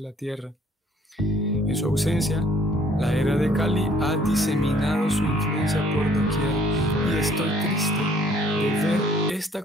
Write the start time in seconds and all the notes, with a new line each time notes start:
1.19 G#1 G#2 D#3 G#3
1.53 G#1 D#3 G#3
1.87 G#1 G#2 D#3 G#3
2.21 G#1 G#2 D#3 G#3
2.73 F1
2.89 D#3 G#3
3.06 G#1
3.22 B1 G#2 D#3 G#3
3.55 G#1 D#3 G#3
3.89 F1 G#2 D#3 G#3
4.23 G#1 G#2 D#3 G#3
4.59 G#1
4.90 D#3 G#3
5.10 G#1
5.25 G#1 G#2 D#3 G#3
5.59 G#1 D#3 G#3
5.93 G#1 G#2 D#3 G#3
6.27 G#1 G#2 D#3 G#3
6.78 F1
6.95 D#3 G#3
7.12 G#1
7.29 G#2 D#3 G#3
7.64 D#3 G#3
7.97 G#2 D#3 G#3
8.30 G#2 D#3 G#3
8.99 D#3 G#3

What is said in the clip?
la tierra. En su ausencia, La era de Kali ha diseminado su influencia por doquier y estoy triste de ver esta